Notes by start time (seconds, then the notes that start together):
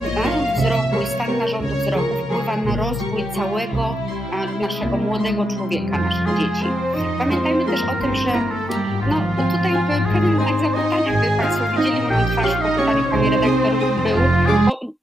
Already playing: A#2 F3 A#3 F4
0.06 C#5 D#5
0.24 A#3 F4 A#4 F5 C#6
0.42 C#5
0.57 C2 C3 E5
0.75 A#3
0.92 G3 C#4 A#4 C#5 C#6
1.10 C#5
1.27 G3 A#4 C#6
1.46 C#5
1.60 C#2 C#3 C#5
1.78 G#3
1.94 F3 F4 G#4 A#4 C#6
2.14 C#5
2.30 F3 G#4 C#6
2.48 C#5
2.64 A#1 A#2 A#4
2.81 G3
2.99 G3 G4 C#6
3.18 G4 C#5
3.36 G3 F4 G4 C#6
3.56 C#5
3.71 C2 C3 E4
3.89 G3
4.08 G3 G4 C6
4.28 C5
4.47 G4 C6
4.65 G#3 C5
4.81 C2 C3 A#3
5.00 G3
5.18 G#3 G4 C6
5.38 C5
5.56 G3 G4 C6
5.75 F2 C5
5.79 G#3
5.84 F4
5.88 F2 F4 C5
5.93 F3
6.26 G#3 F4 G#4 C6
6.62 G#3 C4 F4 C5 C6
6.95 F2 D#4 D#5
7.30 G#3 C4 F4 C5 C6
7.66 G#3 A#3 F4 A#4 C6
7.82 G2
7.86 A#3
7.91 E4
7.96 G1 C4 A#4
8.00 C5
8.33 A#3 E4 A#4 A#5
8.51 A3 A4
8.68 G3 A#3 E4 G4 A#5
8.85 G#2
8.90 C4
8.94 F4
8.99 G#1 F4 G#4
9.03 F3 F4
9.37 C4 F4 G#5
9.72 C4 F4 G#5
9.89 G#2
9.93 C4
9.98 D#4
10.02 G#1 G#3 G#4
10.08 G#4
10.38 C4 D#4 C5 G#5
10.74 C4 D#4 D#5 G#5
11.08 G#1 G#4 G#5
11.41 C4 D#4 F4 F5 G#5
11.77 C4 D#4 D#5 G#5
11.92 A#2
11.97 C#4
12.02 G4
12.06 A#1 G4 C#5 G5
12.10 G5
12.43 C#4 F4 G4 F5 C#6
12.61 D#4 D#5
12.77 C#4 G4 C#5 C#6
12.93 C3
12.98 D#4
13.02 G#4
13.06 C2 C5
13.11 C4 C5
13.45 C4 G#4 D#6
13.80 C4 G#4 D#6
13.96 F2
14.00 D4
14.05 G#4
14.09 F1 F4 D5
14.13 F3 F4
14.46 G#3 D4 G#4 D6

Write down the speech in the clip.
narząd wzroku i stan narządu wzroku wpływa na rozwój całego naszego młodego człowieka, naszych dzieci. Pamiętajmy też o tym, że no tutaj pewien znak zapytania, gdyby Państwo widzieli moją twarz po pytaniu Pani redaktor, był, bo